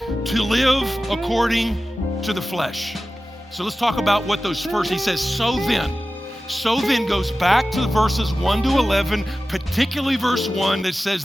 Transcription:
Already playing: A#4
0.07 A#1 G#3 C4 C#4 D#4 A#4 C5 D#5 A#5, brush sweep
0.81 G4
1.03 brush sweep, snare, hi-hat pedal
1.12 F4
1.70 D2
1.97 D#2 G3 C#4 D#4 F4 C5 F5 G5, brush sweep
2.03 C5
2.95 brush sweep, snare, hi-hat pedal
3.89 G#1 D#3 C4 D#4 D#6, brush sweep
3.94 C5 G5
3.99 D#4
4.65 F4
4.85 brush sweep, snare, hi-hat pedal
4.90 F#4 G4
5.20 C2
5.49 A1 C4 D4
5.57 G#4
5.82 D#2, brush sweep, snare
6.40 G4
6.78 brush sweep, snare, hi-hat pedal
6.83 A#4
7.11 C2
7.44 B1
7.52 A4
7.72 C2 G3 C4 D#4 D5 G5 D6, brush sweep, snare
7.77 A#3 D#4
8.46 G4
8.69 brush sweep, snare, hi-hat pedal
8.75 D#4
9.66 F2 F5 A5 D#6, brush sweep, snare
9.93 D4
10.31 F3 A3 C4 D#4
10.36 A4
10.62 brush sweep, snare, hi-hat pedal

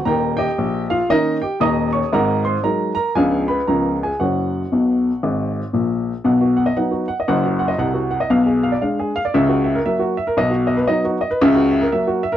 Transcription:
0.05 D#1 D#2 A#4 G5 A#5
0.37 G4 D#5 G5
0.58 A#1
0.90 F4 F5
1.09 D#3 A#3 C#4 D#4 A#4 D#5
1.42 G4 G5
1.60 D#1 D#2 D#5 A#5 D#6
1.93 C#5 C#6
2.13 G#1 G#2 A#4 F#5 A#5
2.45 C5 C6
2.63 F#3 G#3 D#4 A#4 A#5
2.95 A#4 A#5
3.15 C#2 C#3 F3 B3 D4 G#4 F5 G#5
3.48 B4 B5
3.67 C#2 C#3 F3 B3 C#4 A#4 A#5
4.03 G#4 G#5
4.20 F#1 F#2 F#4 C#5 F#5
4.72 B1 B2
5.23 G#1 G#2
5.73 A#1 A#2
6.24 B1 B2 F#5
6.41 F#4
6.57 F#5
6.66 D#5
6.77 F#3 B3 D#4 F#5
6.91 F#4
7.08 F#5
7.20 D#5
7.28 F#1 F#2 F#5
7.45 F#4
7.59 F#5
7.68 D#5
7.78 C2 C3 F#5
7.94 F#4
8.11 F#5
8.20 D#5
8.30 B1 B2 F5
8.46 G#4
8.63 F5
8.72 D5
8.82 G#3 D4 F5
8.99 G#4
9.16 F5
9.25 D5
9.34 C#2 C#3 E5
9.48 F#4
9.64 E5
9.75 A#4
9.86 F#3 A#3 E5
9.99 F#4
10.17 E5
10.27 A#4
10.37 B1 B2 D#5
10.50 F#4
10.67 D#5
10.77 B4
10.87 F#3 B3 D#4 D#5
11.05 F#4
11.21 D#5
11.31 B4
11.41 C#2 C#3 E5
11.55 F#4
11.71 E5
11.81 A#4
11.92 F#3 A#3 E5
12.07 F#4
12.23 E5
12.32 A#4

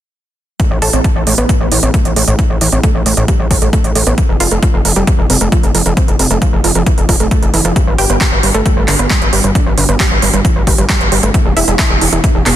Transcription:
0.60 A3, kick, closed hi-hat
0.71 A1
0.82 A1 A4, open hi-hat
0.93 A1 C4, closed hi-hat
1.04 A4, kick, closed hi-hat
1.16 A1
1.27 A1 A3, open hi-hat
1.38 A1 B3, closed hi-hat
1.49 A2, kick, closed hi-hat
1.60 A1
1.72 A1 E3, open hi-hat
1.83 A1 C4, closed hi-hat
1.94 A3, kick, closed hi-hat
2.05 A1, closed hi-hat
2.16 A1 A3, open hi-hat
2.28 A1 A2, closed hi-hat
2.39 E4, kick, closed hi-hat
2.50 A1
2.61 A1 E3, open hi-hat
2.72 A1 C4, closed hi-hat
2.83 A3, kick, closed hi-hat
2.95 A1
3.06 A1 A3, open hi-hat
3.17 A1 A2, closed hi-hat
3.28 G3, kick, closed hi-hat
3.40 A1
3.51 A1 A4, kick, open hi-hat
3.62 A1 A3, closed hi-hat
3.73 A3, kick, closed hi-hat
3.84 A1, closed hi-hat
3.95 A1 A3, open hi-hat
4.07 A1 B3, closed hi-hat
4.18 F3, kick, closed hi-hat
4.29 F1
4.40 F1 F4, open hi-hat
4.51 F1 A3, closed hi-hat
4.63 F4, kick, closed hi-hat
4.74 F1
4.85 F1 F3, open hi-hat
4.96 F1 G3, closed hi-hat
5.07 F2, kick, closed hi-hat
5.19 F1
5.30 F1 C3, open hi-hat
5.41 F1 A3, closed hi-hat
5.52 F3, kick, closed hi-hat
5.63 F1, closed hi-hat
5.75 F1 F3, open hi-hat
5.86 F1 F2, closed hi-hat
5.97 C4, kick, closed hi-hat
6.08 F1, closed hi-hat
6.19 F1 C3, open hi-hat
6.31 F1 A3, closed hi-hat
6.42 F3, kick, closed hi-hat
6.53 F1
6.64 F1 F3, open hi-hat
6.75 F1 F2, closed hi-hat
6.86 E3, kick, closed hi-hat
6.98 F1, closed hi-hat
7.09 F1 F3, kick, open hi-hat
7.20 F1 A3, closed hi-hat
7.31 A3, kick, closed hi-hat
7.42 F1, closed hi-hat
7.54 F1 E3, open hi-hat
7.65 F1 F3, closed hi-hat
7.76 G3, kick, closed hi-hat
7.87 G1
7.98 G1 G4, open hi-hat
8.10 G1 B3, closed hi-hat
8.21 G4, kick, clap, closed hi-hat
8.32 G1
8.43 G1 G3, open hi-hat
8.54 G1 A3, closed hi-hat
8.66 G2, kick, closed hi-hat
8.77 G1
8.88 G1 D3, clap, open hi-hat
8.99 G1 B3, closed hi-hat
9.10 G3, kick, clap, closed hi-hat
9.22 G1, closed hi-hat
9.33 G1 G3, open hi-hat
9.44 G1 G2, closed hi-hat
9.55 D4, kick, closed hi-hat
9.66 G1
9.78 G1 D3, open hi-hat
9.89 G1 B3, closed hi-hat
10.00 G3, kick, clap, closed hi-hat
10.11 G1
10.22 G1 G3, open hi-hat
10.34 G1 G2, closed hi-hat
10.45 F3, kick, closed hi-hat
10.56 G1
10.67 G1 G4, kick, open hi-hat
10.78 G1 G3, closed hi-hat
10.89 G3, kick, clap, closed hi-hat
11.01 G1, closed hi-hat
11.12 G1 G3, open hi-hat
11.23 G1 A3, closed hi-hat
11.34 E3, kick, closed hi-hat
11.45 E1
11.57 E1 E4, open hi-hat
11.68 E1 G#3, closed hi-hat
11.79 E4, kick, clap, closed hi-hat
11.90 E1
12.01 E1 E3, open hi-hat
12.13 E1 E3, closed hi-hat
12.24 E2, kick, closed hi-hat
12.35 E1
12.46 E1 B2, clap, open hi-hat

